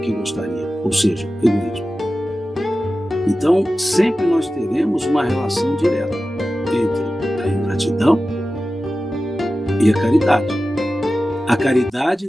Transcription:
Already playing: steel-string acoustic guitar G2 A#3 G4, nylon-string guitar G4
0.09 steel-string acoustic guitar D#4
0.36 steel-string acoustic guitar A#3
0.63 steel-string acoustic guitar G4
0.91 steel-string acoustic guitar G2 G4
1.17 steel-string acoustic guitar A#3
1.46 steel-string acoustic guitar D4, nylon-string guitar F4
1.74 steel-string acoustic guitar G4
1.99 steel-string acoustic guitar A#3, nylon-string guitar A4
2.28 steel-string acoustic guitar D4
2.55 steel-string acoustic guitar A#3, nylon-string guitar A4
2.82 steel-string acoustic guitar G2
3.11 steel-string acoustic guitar G2 A4, nylon-string guitar F#4
3.39 steel-string acoustic guitar D4
3.65 nylon-string guitar F#4, steel-string acoustic guitar F#4
3.92 steel-string acoustic guitar A4, nylon-string guitar A4
4.18 steel-string acoustic guitar D4, nylon-string guitar F#4
4.46 steel-string acoustic guitar F#4
4.74 steel-string acoustic guitar D4
5.01 nylon-string guitar F#4, steel-string acoustic guitar A4
5.27 steel-string acoustic guitar G2, nylon-string guitar G4
5.56 steel-string acoustic guitar A#3, nylon-string guitar A#4
5.83 steel-string acoustic guitar D4, nylon-string guitar C5
6.10 steel-string acoustic guitar A#3, nylon-string guitar D5
6.38 steel-string acoustic guitar D4, nylon-string guitar C5
6.64 steel-string acoustic guitar G4, nylon-string guitar A#4
6.91 steel-string acoustic guitar D4
7.20 steel-string acoustic guitar A#3, nylon-string guitar G4
7.38 nylon-string guitar G4
7.46 steel-string acoustic guitar G2
7.73 steel-string acoustic guitar A#3
8.00 steel-string acoustic guitar D4
8.28 steel-string acoustic guitar A#3
8.43 nylon-string guitar F4
8.55 steel-string acoustic guitar D4
8.84 steel-string acoustic guitar G4
9.12 steel-string acoustic guitar D4
9.39 steel-string acoustic guitar A#3, nylon-string guitar F4
9.66 steel-string acoustic guitar G2, nylon-string guitar G4
9.94 steel-string acoustic guitar D4, nylon-string guitar A#4
10.20 steel-string acoustic guitar F4, nylon-string guitar C5
10.48 steel-string acoustic guitar D4, nylon-string guitar D5
10.74 steel-string acoustic guitar F4, nylon-string guitar C5
11.03 steel-string acoustic guitar G4, nylon-string guitar A#4
11.30 steel-string acoustic guitar F4
11.58 steel-string acoustic guitar D4, nylon-string guitar G4
11.76 nylon-string guitar G4
11.86 steel-string acoustic guitar G2

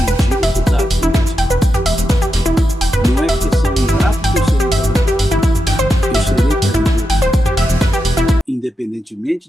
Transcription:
Already playing: synth drone E2 E3
0.08 detuned saw bass E1, synth pluck B4, shaker
0.19 kick, snare, mid tom, tambourine, shaker
0.31 synth pluck G4, shaker
0.43 detuned saw bass E1, synth pluck E5, open hi-hat, tambourine
0.55 detuned saw bass E1, shaker
0.67 synth pluck B4, kick, tambourine, shaker
0.79 synth pluck G4, shaker
0.90 detuned saw bass E1, open hi-hat, tambourine
1.03 detuned saw bass E1, synth pluck E4, shaker
1.14 synth pluck E4, kick, snare, mid tom, tambourine, shaker
1.26 closed hi-hat, shaker
1.38 detuned saw bass E1, synth pluck G5, open hi-hat, tambourine
1.50 detuned saw bass E1, synth pluck B4, shaker
1.62 kick, tambourine, shaker
1.74 synth pluck G4, closed hi-hat, mid tom, shaker
1.86 detuned saw bass E1, synth pluck E5, open hi-hat, tambourine
1.98 detuned saw bass E1, closed hi-hat, shaker
2.09 synth pluck B4, kick, snare, mid tom, tambourine, shaker
2.22 synth pluck G4, shaker
2.33 detuned saw bass E1, snare, open hi-hat, tambourine
2.46 detuned saw bass E1, synth pluck E4, shaker
2.57 synth pluck E4, kick, tambourine, shaker
2.69 shaker
2.81 detuned saw bass E1, synth pluck G5, open hi-hat, tambourine
2.93 detuned saw bass E1, synth pluck B4, closed hi-hat, mid tom, shaker
3.04 kick, snare, tambourine, shaker
3.17 synth pluck G4, shaker
3.28 detuned saw bass E1, synth pluck E5, open hi-hat, tambourine
3.41 detuned saw bass E1, closed hi-hat, shaker
3.53 synth pluck B4, kick, tambourine, shaker
3.65 synth pluck G4, mid tom, shaker
3.76 detuned saw bass G1, open hi-hat
3.89 detuned saw bass G1, synth pluck E4, shaker
4.00 synth pluck E4, kick, snare, mid tom, tambourine, shaker
4.12 shaker
4.24 detuned saw bass G1, synth pluck G5, open hi-hat, tambourine
4.36 detuned saw bass G1, synth pluck C5, shaker
4.48 kick, tambourine, shaker
4.60 synth pluck G4, shaker
4.72 detuned saw bass G1, synth pluck E5, open hi-hat, tambourine
4.84 detuned saw bass G1, shaker
4.95 synth pluck B4, kick, snare, mid tom, tambourine, shaker
5.07 synth pluck G4, closed hi-hat, shaker
5.19 detuned saw bass G1, open hi-hat, tambourine
5.31 detuned saw bass G1, synth pluck E4, shaker
5.43 synth pluck E4, kick, tambourine, shaker
5.55 mid tom, shaker
5.67 detuned saw bass G1, synth pluck G5, snare, open hi-hat, tambourine
5.79 detuned saw bass G1, synth pluck C5, closed hi-hat, shaker
5.90 kick, snare, mid tom, tambourine, shaker
6.03 synth pluck G4, shaker
6.14 detuned saw bass G1, synth pluck E5, snare, open hi-hat, tambourine
6.27 detuned saw bass G1, shaker
6.37 synth pluck B4, kick, tambourine, shaker
6.50 synth pluck G4, shaker
6.62 detuned saw bass G2, open hi-hat, tambourine
6.74 detuned saw bass G1, synth pluck E4, closed hi-hat, mid tom, shaker
6.86 synth pluck E4, kick, snare, tambourine, shaker
6.98 shaker
7.10 detuned saw bass G1, synth pluck G5, open hi-hat, tambourine
7.22 detuned saw bass D1, synth pluck C5, closed hi-hat, shaker
7.34 kick, tambourine, shaker
7.46 synth pluck G4, mid tom, shaker
7.57 detuned saw bass E1, synth pluck E5, open hi-hat
7.70 detuned saw bass E1, shaker
7.81 synth pluck B4, kick, snare, mid tom, tambourine, shaker
7.93 synth pluck G4, shaker
8.05 detuned saw bass E1, open hi-hat, tambourine
8.17 detuned saw bass E1, synth pluck E4, shaker
8.28 synth pluck E4, kick, tambourine, shaker

